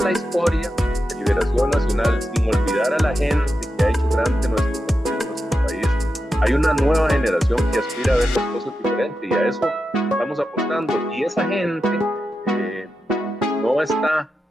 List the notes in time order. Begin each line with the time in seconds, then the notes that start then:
Already playing: E3 G#3 B3 F#4
0.00 G#3 B3 E4 F#4 B4, shaker
0.15 cross-stick, shaker
0.32 shaker
0.46 F#1 G#3 B3 E4 F#4 B4, kick, closed hi-hat, shaker
0.63 shaker
0.78 E1 G#3 B3 E4 F#4 B4, kick, shaker
0.95 shaker
1.10 closed hi-hat, shaker
1.26 G#1 G#3 B3 E4 F#4 G#4, kick, shaker
1.41 cross-stick, shaker
1.58 G#4, shaker
1.73 F#1 G#3 B3 E4 F#4 B4, cross-stick, closed hi-hat, shaker
1.90 shaker
2.04 G#3 B3 E4 F#4 C#5, kick, shaker
2.21 shaker
2.36 kick, closed hi-hat, shaker
2.52 G#3 B3 E4 F#4 B4, kick, shaker
2.68 B4, shaker
2.85 shaker
2.99 G#1 G#3 B3 E4 F#4, kick, cross-stick, closed hi-hat, shaker
3.16 shaker
3.31 A1 C#3 G#3 A3 C#4 E4 G#4 B4, kick, shaker
3.48 shaker
3.63 closed hi-hat, shaker
3.79 C#2 A3 C#4 E4 G#4 A4, kick, shaker
3.94 cross-stick, shaker
4.11 A4, shaker
4.25 A1 A3 C#4 E4 G#4 B4, cross-stick, closed hi-hat, shaker
4.43 shaker
4.57 A3 C#4 E4 G#4 C#5, kick, shaker
4.74 shaker
4.89 kick, closed hi-hat, shaker
5.05 A3 C#4 E4 G#4 B4, shaker
5.21 cross-stick, shaker
5.37 shaker
5.51 B1 A3 C#4 E4 G#4 B4, kick, closed hi-hat, shaker
5.68 shaker
5.83 A1 A3 C#4 E4 G#4 B4, kick, shaker
6.00 shaker
6.15 closed hi-hat, shaker
6.31 B1 A3 C#4 E4 G#4 A4, kick, shaker
6.47 cross-stick, shaker
6.63 A4, shaker
6.78 A1 A3 C#4 E4 G#4 B4, cross-stick, closed hi-hat, shaker
6.95 shaker
7.09 A3 C#4 E4 G#4 C#5, kick, reverse cymbal, shaker
7.26 shaker
7.41 kick, closed hi-hat, shaker
7.58 A3 C#4 E4 G#4 B4, kick, cross-stick, shaker
7.73 B4, shaker
7.90 shaker
8.04 F#1 A3 C#4 E4 G#4, kick, cross-stick, closed hi-hat, shaker
8.21 shaker
8.36 G#3 B3 E4 F#4 G#4
8.84 G#3 B3 E4 F#4 B4
9.30 G#3 B3 E4 F#4 B4
9.62 E5
9.94 G#3 B3 E4 F#4
10.11 C#5
10.57 G#3 B3 E4 F#4
10.88 G#3 B3 E4 F#4 G#4
11.37 G#3 B3 E4 F#4 B4
11.83 G#3 B3 E4 F#4 B4
12.00 G#4
12.46 G#3 B3 E4 F#4
13.09 G#3 B3 E4 F#4
13.41 A3 C#4 E4 G#4
13.89 A3 C#4 E4 G#4 A4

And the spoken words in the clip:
la historia, de liberación nacional, sin olvidar a la gente que ha hecho grande nuestro partido y nuestro país, hay una nueva generación que aspira a ver las cosas diferentes y a eso estamos apostando. Y esa gente eh, no está